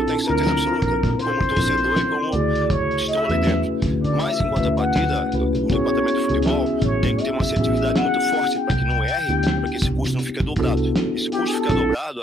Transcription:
Already playing: C4 D4 E4 F4 A4
0.08 closed hi-hat
0.26 D2 C4 D4 E4 F4 A#4, closed hi-hat
0.43 snare, closed hi-hat
0.67 closed hi-hat
0.82 A#1, kick, closed hi-hat
1.03 A#2, kick, snare, closed hi-hat
1.19 C5, closed hi-hat
1.41 kick, closed hi-hat
1.56 A#1 C4 D4 E4 F4 A4, kick, closed hi-hat
1.77 closed hi-hat
1.96 snare, closed hi-hat
2.32 D2 C#3 A3 E4 F#4 G#4 D5, closed hi-hat
2.55 closed hi-hat
2.69 C#5, kick, closed hi-hat
2.91 closed hi-hat
3.08 E5, closed hi-hat
3.29 E2 A3 C#4 E4 F#4 B4, closed hi-hat
3.43 snare, closed hi-hat
3.82 D2, kick, snare, closed hi-hat
4.03 D3 D5, closed hi-hat
4.19 E5, closed hi-hat
4.40 muted fingered electric bass stroke, kick
4.56 D2 A3 C#4 E4 F#4, kick, closed hi-hat
4.60 B4
4.77 F#5, closed hi-hat
4.96 D2, snare, closed hi-hat
5.16 closed hi-hat
5.32 C#2 A3 C#4 E4 F#4 B4, closed hi-hat
5.54 B1, closed hi-hat
5.70 A1 B3 C#4 E4 F#4 G#4 C#5, kick, closed hi-hat
6.08 closed hi-hat
6.29 C#2 B3 C#4 E4 F#4 G#4, closed hi-hat
6.42 E5, snare, closed hi-hat
6.66 closed hi-hat
6.82 A1 C#5, kick, closed hi-hat
7.03 A2, kick, closed hi-hat
7.19 E5, closed hi-hat
7.40 kick, closed hi-hat
7.56 A1 B3 C#4 E4, kick, closed hi-hat
7.60 F#4 G#4
7.77 closed hi-hat
7.96 F#5, snare, closed hi-hat
8.32 open hi-hat
8.55 G5, closed hi-hat
8.70 C2, kick, closed hi-hat
8.90 closed hi-hat
9.08 closed hi-hat
9.29 D2 B3 D4 E4 G4, closed hi-hat
9.43 snare, closed hi-hat
9.67 closed hi-hat
9.82 C2, kick, closed hi-hat
10.04 C3, snare, closed hi-hat
10.19 closed hi-hat
10.40 muted fingered electric bass stroke, kick
10.56 C2 B3 D4 E4 F#4 A4, kick, closed hi-hat
10.77 closed hi-hat
10.96 snare, closed hi-hat
11.32 B3 D4 E4 F#4 G4, closed hi-hat
11.47 G#4
11.54 A4, closed hi-hat
11.70 A#1 C4 D4 E4 F4 A4, kick, closed hi-hat

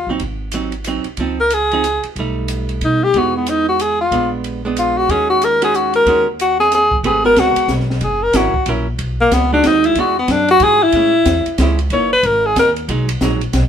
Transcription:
0.07 A1 F#3 C4 D#4
0.20 G#1, kick, ride
0.52 F#3 C4 D#4, hi-hat pedal, ride
0.72 ride
0.84 F#3 C4 D#4, hi-hat pedal, ride
1.04 muted upright bass stroke, ride
1.17 C#2 F3 C4 D#4, kick, ride
1.40 A#4
1.50 G#4, hi-hat pedal, ride
1.71 F3 C4 D#4, ride
1.84 hi-hat pedal, ride
2.03 muted upright bass stroke, ride
2.16 B1 G3, kick, ride
2.20 A3 D#4
2.48 hi-hat pedal, ride
2.69 ride
2.81 B2 D#4, ride
3.04 G4
3.14 E2 E3 G#3 B3 D#4, kick, ride
3.18 F#4
3.37 B3
3.46 D#4, hi-hat pedal, ride
3.69 F#4
3.79 G#4, hi-hat pedal, ride
4.01 F4
4.11 A#1 G#3 B3 D4, kick, ride
4.44 ride
4.65 G#3 B3 D4
4.76 F4, hi-hat pedal, ride
4.97 F#4
5.09 D#2 D#3 G#3 C#4 F#4 G#4, kick, ride
5.30 F#4
5.42 A#4, hi-hat pedal, ride
5.62 D#3 G#3 C#4 F#4 G#4, ride
5.74 F#4, hi-hat pedal
5.94 A#4, ride
6.06 D#2 D#3 G#3 C#4 F#4, kick, ride
6.39 F#4, hi-hat pedal, ride
6.60 G#4, snare
6.72 G#4, snare, hi-hat pedal, ride
6.91 G1, kick
7.03 G#1 A3 C4 G4 G#4 B4, kick, ride
7.24 G#3 B3 F#4 A#4
7.36 C#2, kick, snare, hi-hat pedal, ride
7.40 F#4
7.56 muted upright bass stroke, ride
7.68 B1, kick, snare, hi-hat pedal
7.80 snare
7.90 snare
8.01 F#1 G#4, kick, ride
8.23 A#4
8.33 G#1 F#3 C#4 E4 F#4 A#4, kick, snare, hi-hat pedal, ride
8.54 muted upright bass stroke, kick
8.66 A#1 F#3 C#4 E4 A#4, kick, ride
8.99 B1, kick, ride
9.21 A#3
9.31 C#2 B3, kick, snare, hi-hat pedal, ride
9.53 G#3 D4 D#4 F#4
9.64 D#2 D#4, kick, snare, hi-hat pedal, ride
9.84 E4, ride
9.95 E2 E3 G#3 D4 F#4, kick, ride
10.00 F#4
10.19 B3
10.28 F#2 D4, kick, snare, hi-hat pedal, ride
10.48 F#4, ride
10.60 G#2 E3 G#3 D4 F#4 G#4, kick, ride
10.83 E4
10.92 A2 G#3 C#4, kick, ride
10.96 E4
11.25 E2, kick, snare, hi-hat pedal, ride
11.46 muted upright bass stroke, ride
11.58 C#2 G#3 C#4 E4, kick, snare, hi-hat pedal, ride
11.79 ride
11.90 F#1 E3 A#3 D#4 C#5, kick, ride
12.13 B4
12.23 G#1 A#4, kick, ride
12.46 G#4
12.56 D#2 A#4, kick, snare, hi-hat pedal, ride
12.76 ride
12.88 B1 F#3 G#3 D#4, kick, ride
13.09 ride
13.21 A#1 F#3 G#3 D#4, kick, snare, hi-hat pedal
13.41 ride
13.53 B1, kick, snare, hi-hat pedal, ride

